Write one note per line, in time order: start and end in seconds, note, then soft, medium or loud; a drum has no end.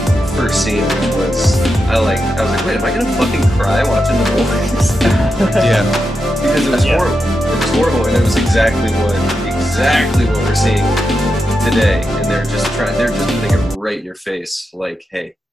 0.07 1.52 E1 medium
0.07 0.88 G3 medium
0.07 0.88 D4 medium
0.07 0.88 E4 medium
0.07 0.88 A4 medium
0.07 0.24 D5 loud
0.07 0.88 E5 loud
0.07 kick loud
0.07 closed hi-hat medium
0.28 closed hi-hat medium
0.39 0.61 D5 medium
0.49 closed hi-hat medium
0.70 closed hi-hat medium
0.81 1.67 C5 loud
0.91 1.41 G3 loud
0.91 1.41 D4 medium
0.91 1.41 E4 medium
0.91 1.41 A4 medium
0.91 1.41 E5 loud
0.91 clap loud
0.91 closed hi-hat medium
1.02 snare medium
1.12 closed hi-hat medium
1.33 closed hi-hat medium
1.44 1.72 G3 medium
1.44 1.72 C4 medium
1.44 1.72 F4 medium
1.44 1.72 A4 medium
1.44 1.72 F5 medium
1.44 kick loud
1.44 closed hi-hat medium
1.54 3.41 F1 medium
1.54 kick medium
1.54 open hi-hat medium
1.65 snare medium
1.75 2.56 G3 medium
1.75 2.56 C4 medium
1.75 2.56 F4 medium
1.75 2.56 A4 medium
1.75 2.56 E5 loud
1.75 1.92 G5 loud
1.75 kick loud
1.75 closed hi-hat medium
1.96 closed hi-hat medium
2.07 2.29 G5 medium
2.17 closed hi-hat medium
2.38 closed hi-hat medium
2.49 3.35 F5 loud
2.59 3.09 G3 loud
2.59 3.09 C4 medium
2.59 3.09 F4 medium
2.59 3.09 A4 medium
2.59 3.09 E5 loud
2.59 clap loud
2.59 closed hi-hat medium
2.80 closed hi-hat medium
3.01 closed hi-hat medium
3.12 3.40 G3 medium
3.12 3.40 C4 medium
3.12 3.40 F4 medium
3.12 3.40 A4 medium
3.12 3.40 F5 medium
3.12 closed hi-hat medium
3.22 snare medium
3.22 open hi-hat medium
3.42 5.08 G1 medium
3.42 4.24 G3 medium
3.42 4.24 A#3 medium
3.42 4.24 F4 medium
3.42 4.24 A4 medium
3.42 4.24 C5 medium
3.42 3.60 F5 loud
3.42 kick loud
3.42 closed hi-hat medium
3.63 closed hi-hat medium
3.75 4.19 E5 loud
3.85 closed hi-hat medium
4.05 closed hi-hat medium
4.17 5.03 D5 loud
4.26 4.45 G3 loud
4.26 4.45 A#3 medium
4.26 4.45 F4 medium
4.26 4.45 A4 medium
4.26 4.45 C5 loud
4.26 clap loud
4.26 closed hi-hat medium
4.38 snare medium
4.47 4.56 G3 medium
4.47 4.56 A#3 medium
4.47 4.56 F4 medium
4.47 4.56 A4 medium
4.47 4.56 C5 loud
4.47 closed hi-hat medium
4.59 5.08 G3 medium
4.59 5.08 A#3 medium
4.59 5.08 F4 medium
4.59 5.08 A4 medium
4.59 5.08 D5 loud
4.68 closed hi-hat medium
4.80 kick loud
4.80 closed hi-hat medium
4.89 kick medium
4.89 open hi-hat medium
5.01 snare medium
5.10 6.76 D1 medium
5.10 5.92 G3 medium
5.10 5.92 D4 medium
5.10 5.92 F4 medium
5.10 5.92 C5 medium
5.10 5.92 E5 medium
5.10 5.28 E5 loud
5.10 kick loud
5.10 closed hi-hat medium
5.31 closed hi-hat medium
5.43 5.86 E5 loud
5.52 closed hi-hat medium
5.73 closed hi-hat medium
5.85 6.71 D5 loud
5.94 6.45 G3 loud
5.94 6.45 D4 medium
5.94 6.45 F4 medium
5.94 6.45 C5 medium
5.94 6.45 E5 loud
5.94 clap loud
5.94 closed hi-hat medium
6.15 closed hi-hat medium
6.36 closed hi-hat medium
6.48 6.76 G3 medium
6.48 6.76 D4 medium
6.48 6.76 F4 medium
6.48 6.76 C5 medium
6.48 6.76 F5 medium
6.48 closed hi-hat medium
6.57 snare medium
6.57 open hi-hat medium
6.78 8.23 E1 medium
6.78 7.60 G3 medium
6.78 7.60 D4 medium
6.78 7.60 E4 medium
6.78 7.60 A4 medium
6.78 6.95 D5 loud
6.78 7.60 E5 loud
6.78 kick loud
6.78 closed hi-hat medium
6.99 closed hi-hat medium
7.11 7.54 D5 loud
7.20 closed hi-hat medium
7.41 closed hi-hat medium
7.53 8.38 C5 loud
7.62 8.13 G3 loud
7.62 8.13 D4 medium
7.62 8.13 E4 medium
7.62 8.13 A4 medium
7.62 8.13 E5 loud
7.62 clap loud
7.62 closed hi-hat medium
7.74 snare medium
7.83 closed hi-hat medium
8.04 closed hi-hat medium
8.16 8.44 G3 medium
8.16 8.44 C4 medium
8.16 8.44 F4 medium
8.16 8.44 A4 medium
8.16 8.44 F5 medium
8.16 kick loud
8.16 closed hi-hat medium
8.25 10.12 F1 medium
8.25 kick medium
8.25 open hi-hat loud
8.37 snare medium
8.46 9.28 G3 medium
8.46 9.28 C4 medium
8.46 9.28 F4 medium
8.46 9.28 A4 medium
8.46 9.28 E5 medium
8.46 8.63 G5 loud
8.46 kick loud
8.46 closed hi-hat medium
8.67 closed hi-hat medium
8.79 9.01 G5 loud
8.88 closed hi-hat medium
9.09 closed hi-hat medium
9.20 10.06 F5 loud
9.30 9.81 G3 loud
9.30 9.81 C4 medium
9.30 9.81 F4 medium
9.30 9.81 A4 medium
9.30 9.81 E5 loud
9.30 clap loud
9.30 closed hi-hat medium
9.51 closed hi-hat medium
9.72 closed hi-hat medium
9.83 10.12 G3 medium
9.83 10.12 C4 medium
9.83 10.12 F4 medium
9.83 10.12 A4 medium
9.83 10.12 F5 medium
9.83 closed hi-hat medium
9.93 snare medium
9.93 open hi-hat loud
10.14 11.80 G1 medium
10.14 10.95 G3 medium
10.14 10.95 A#3 medium
10.14 10.95 F4 medium
10.14 10.95 A4 medium
10.14 10.95 C5 loud
10.14 10.48 F5 loud
10.14 kick loud
10.14 closed hi-hat medium
10.35 closed hi-hat medium
10.46 10.90 G5 loud
10.46 clap soft
10.56 closed hi-hat medium
10.77 closed hi-hat medium
10.88 11.74 A5 loud
10.98 11.17 G3 loud
10.98 11.17 A#3 medium
10.98 11.17 F4 medium
10.98 11.17 A4 medium
10.98 11.17 C5 loud
10.98 clap loud
10.98 closed hi-hat medium
11.09 snare medium
11.19 11.27 G3 medium
11.19 11.27 A#3 medium
11.19 11.27 F4 medium
11.19 11.27 A4 medium
11.19 11.27 C5 loud
11.19 closed hi-hat medium
11.30 11.79 G3 loud
11.30 11.79 A#3 medium
11.30 11.79 F4 medium
11.30 11.79 A4 medium
11.30 11.79 D5 loud
11.40 closed hi-hat medium
11.51 closed hi-hat medium
11.61 open hi-hat medium
11.72 snare medium
11.82 13.48 D1 medium
11.82 12.63 G3 medium
11.82 12.63 D4 medium
11.82 12.63 F4 medium
11.82 12.63 C5 medium
11.82 12.63 E5 medium
11.82 11.99 E5 loud
11.82 kick loud
11.82 closed hi-hat medium
12.03 closed hi-hat medium
12.14 12.36 E5 medium
12.24 closed hi-hat medium
12.45 closed hi-hat medium
12.56 13.42 D5 loud
12.65 13.16 G3 loud
12.65 13.16 D4 medium
12.65 13.16 F4 medium
12.65 13.16 C5 medium
12.65 13.16 E5 loud
12.65 clap loud
12.65 closed hi-hat medium
12.87 closed hi-hat medium
13.07 closed hi-hat medium
13.19 13.47 G3 medium
13.19 13.47 D4 medium
13.19 13.47 F4 medium
13.19 13.47 C5 medium
13.19 13.47 F5 medium
13.19 closed hi-hat medium
13.28 snare medium
13.28 open hi-hat medium
13.49 13.76 E1 medium
13.49 13.76 G3 medium
13.49 13.76 D4 medium
13.49 13.76 E4 medium
13.49 13.76 A4 medium
13.49 13.67 D5 loud
13.49 13.76 E5 loud
13.49 kick loud
13.49 closed hi-hat medium
13.70 closed hi-hat medium